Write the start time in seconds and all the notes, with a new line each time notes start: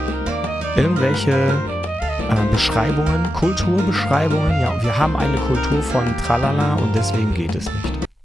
Already playing: C2 D#4 G4
0.08 D#3 A#3 C4 G4, high bongo, high conga, short guiro
0.12 A#4
0.26 D#2 A#3 D5, high bongo, high conga, short guiro
0.43 D#5, muted steel-string acoustic guitar stroke, high bongo, high conga, low conga, long guiro
0.61 D#4 D5, high bongo, high conga, low conga
0.77 G2 D#3 G3 D#4 F4, high bongo, low bongo, high conga, short guiro
0.83 C5
0.96 G3 D#4 F4 A#4 B4, high conga, short guiro
1.14 D3 F3 A#3 D4 G4, high bongo, high conga, long guiro
1.19 A#4
1.31 F4 B4, high bongo, high conga
1.48 F3 A#3 D4 G4 A#4, high bongo, high conga, short guiro
1.52 C5
1.65 F2 D5, high bongo, high conga, short guiro
1.83 D#5, muted steel-string acoustic guitar stroke, high bongo, high conga, long guiro
1.99 D2 A4 F5, high bongo, high conga
2.09 D#5
2.18 C2 D#3 A3 C4 F4 D5, high bongo, low bongo, high conga, short guiro
2.36 D#3 A3 C4 F4 G4 C5, short guiro
2.54 C3 D#3 A#3 C4 G4 A#4, high bongo, high conga, long guiro
2.72 D#4, high bongo, high conga
2.89 D#3 A#3 C4 G4, high bongo, high conga, short guiro
3.06 D#2 A#3, high bongo, high conga, short guiro
3.24 muted steel-string acoustic guitar stroke, high bongo, high conga, low conga, long guiro
3.42 D#4, high bongo, high conga, low conga
3.59 G2 D#3 G3 D#4 F4, high bongo, low bongo, high conga, short guiro
3.77 G3 D#4 F4 A#4, high conga, short guiro
3.95 D3 F3 A#3 D4 G4 F5, high bongo, high conga, long guiro
4.13 F4 A4, high bongo, high conga
4.30 F3 A#3 D4 G4 A#4 D5, high bongo, high conga, short guiro
4.47 F2 F5, high bongo, high conga, short guiro
4.66 D#5, muted steel-string acoustic guitar stroke, high bongo, high conga, long guiro
4.83 D2 A4 D5, high bongo, high conga
5.01 C2 D#3 A3 C4 F4 C5, high bongo, low bongo, high conga, short guiro
5.19 D#3 A3 C4 F4 G4 A#4, high conga, short guiro
5.37 C3 D#3 A#3 C4 G4 A4, high bongo, high conga, long guiro
5.54 D#4 A#4, high bongo, high conga
5.72 D#3 A#3 C4 G4 A4, high bongo, high conga, short guiro
5.89 D#2 A#3 G4, high bongo, high conga, short guiro
6.07 muted steel-string acoustic guitar stroke, high bongo, high conga, low conga, long guiro
6.25 D#4, high bongo, high conga
6.42 G2 D#3 G3 D#4 F4, high bongo, low bongo, high conga, short guiro
6.60 G3 D#4 F4 A#4, high conga, short guiro
6.77 D3 F3 A#3 D4 G4, high bongo, high conga, long guiro
6.96 F4, high bongo, high conga
7.14 F3 A#3 D4 G4 A#4, high bongo, high conga, short guiro
7.30 F2, high bongo, high conga, short guiro
7.48 muted steel-string acoustic guitar stroke, high bongo, high conga, long guiro
7.66 D2 A4, high bongo
7.83 C2 D#3 A3 C4 F4, low bongo, low conga, short guiro
8.02 C4 F4 G4, low bongo, low conga, short guiro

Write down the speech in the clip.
irgendwelche äh, Beschreibungen, Kulturbeschreibungen. Ja, wir haben eine Kultur von Tralala und deswegen geht es nicht.